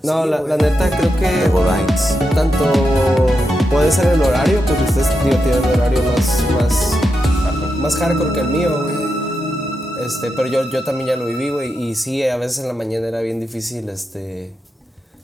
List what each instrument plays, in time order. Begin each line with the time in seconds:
0.60 analog synth pad C#3 E3 G#3 D#4, synth pluck C#4, supersaw synth E5 G#5, digital synth lead G#5, kick, closed hi-hat
0.71 synth pluck C#4, closed hi-hat
0.81 analog synth bass C#2, synth pluck G#3, open hi-hat
0.92 analog synth bass B1, synth pluck C#5, supersaw synth E5 G#5, digital synth lead G#5
1.03 synth pluck G#4, kick, snare, closed hi-hat
1.13 synth pluck B3, closed hi-hat
1.24 analog synth bass C#2, synth pluck F#4, supersaw synth D#5 F#5, digital synth lead F#5, open hi-hat
1.35 analog synth bass C#2, synth pluck C#4, closed hi-hat
1.46 synth pluck C#4, kick, closed hi-hat
1.56 analog synth bass C#2, synth pluck C#4, supersaw synth C#5 E5, digital synth lead E5, closed hi-hat
1.67 analog synth bass C#2, synth pluck G#4, open hi-hat
1.78 analog synth bass C#2, synth pluck C#5, closed hi-hat
1.88 synth pluck C#4, supersaw synth C#5 E5, digital synth lead E5, kick, snare, closed hi-hat
1.99 synth pluck B3, closed hi-hat
2.10 analog synth bass C#2, synth pluck C#4, open hi-hat
2.20 analog synth bass C#2, synth pluck C#4, supersaw synth A4 F#5, digital synth lead F#5, closed hi-hat
2.31 analog synth pad F#3 A3 F#4, synth pluck F#4, kick, closed hi-hat
2.42 synth pluck F#4, closed hi-hat
2.53 analog synth bass F#2, synth pluck C#4, supersaw synth C#5 E5, digital synth lead E5, open hi-hat
2.63 analog synth bass E2, synth pluck F#5, closed hi-hat
2.74 synth pluck C#5, kick, snare, closed hi-hat
2.85 synth pluck E4, supersaw synth E5 G#5, digital synth lead G#5, closed hi-hat
2.95 analog synth bass F#2, synth pluck B4, open hi-hat
3.06 analog synth bass F#2, synth pluck F#4, closed hi-hat
3.17 synth pluck F#4, kick, closed hi-hat
3.28 analog synth bass F#2, synth pluck F#4, supersaw synth G#5 B5, digital synth lead B5, snare, closed hi-hat
3.38 analog synth bass F#2, synth pluck C#5, open hi-hat
3.49 analog synth bass F#2, synth pluck F#5, supersaw synth A5 C#6, digital synth lead C#6, closed hi-hat
3.60 synth pluck F#4, kick, snare, closed hi-hat
3.71 synth pluck E4, supersaw synth E5 G#5, digital synth lead G#5, closed hi-hat
3.81 analog synth bass F#2, synth pluck F#4, open hi-hat
3.92 analog synth bass F#2, synth pluck F#4, closed hi-hat
4.03 analog synth pad E3 G#3 D#4, synth pluck C#4, supersaw synth E5 G#5, digital synth lead G#5, kick, closed hi-hat, cabasa
4.13 synth pluck C#4, closed hi-hat, cabasa
4.24 analog synth bass C#2, synth pluck G#3, open hi-hat, cabasa
4.35 analog synth bass B1, synth pluck C#5, supersaw synth E5 G#5, digital synth lead G#5, closed hi-hat, cabasa
4.45 synth pluck G#4, kick, snare, closed hi-hat, cabasa
4.56 synth pluck B3, closed hi-hat, cabasa
4.67 analog synth bass C#2, synth pluck F#4, supersaw synth D#5 F#5, digital synth lead F#5, open hi-hat, cabasa
4.78 analog synth bass C#2, synth pluck C#4, closed hi-hat, cabasa
4.88 synth pluck C#4, kick, closed hi-hat, cabasa
4.99 analog synth bass C#2, synth pluck C#4, supersaw synth C#5 E5, digital synth lead E5, closed hi-hat, cabasa
5.10 analog synth bass C#2, synth pluck G#4, open hi-hat, cabasa
5.21 analog synth bass C#2, synth pluck C#5, closed hi-hat, cabasa
5.31 synth pluck C#4, supersaw synth C#5 E5, digital synth lead E5, kick, snare, closed hi-hat, cabasa
5.42 synth pluck B3, closed hi-hat, cabasa
5.53 analog synth bass C#2, synth pluck C#4, open hi-hat, cabasa
5.63 analog synth bass C#2, synth pluck C#4, supersaw synth D#5 F#5, digital synth lead F#5, cabasa
5.74 analog synth pad D#3 F#3 A3 F#4, synth pluck D#4, kick, closed hi-hat, cabasa
5.85 synth pluck D#4, closed hi-hat, cabasa
5.95 analog synth bass D#2, synth pluck A3, supersaw synth F#4 D#5, digital synth lead D#5, open hi-hat, cabasa
6.06 analog synth bass C#2, synth pluck D#5, closed hi-hat, cabasa
6.17 synth pluck A4, kick, snare, closed hi-hat, cabasa
6.28 synth pluck C#4, supersaw synth B4 G#5, digital synth lead G#5, closed hi-hat, cabasa
6.38 analog synth bass D#2, synth pluck G#4, open hi-hat, cabasa
6.49 analog synth bass D#2, synth pluck D#4, closed hi-hat, cabasa
6.60 synth pluck D#4, kick, closed hi-hat, cabasa
6.70 analog synth bass D#2, synth pluck D#4, supersaw synth D#5 B5, digital synth lead B5, snare, closed hi-hat, cabasa
6.81 analog synth bass D#2, synth pluck G#4, open hi-hat, cabasa
6.92 analog synth bass D#2, synth pluck A3, supersaw synth A5 C#6, digital synth lead C#6, closed hi-hat, cabasa
7.02 synth pluck D#5, kick, snare, closed hi-hat, cabasa
7.13 synth pluck D#4, supersaw synth F#5 D#6, digital synth lead D#6, closed hi-hat, cabasa
7.24 analog synth bass C#2, analog synth pad C#3 E3 G#3 D#4, synth pluck C#4, digital synth lead E6, supersaw synth E6, kick, crash, cabasa
7.35 cabasa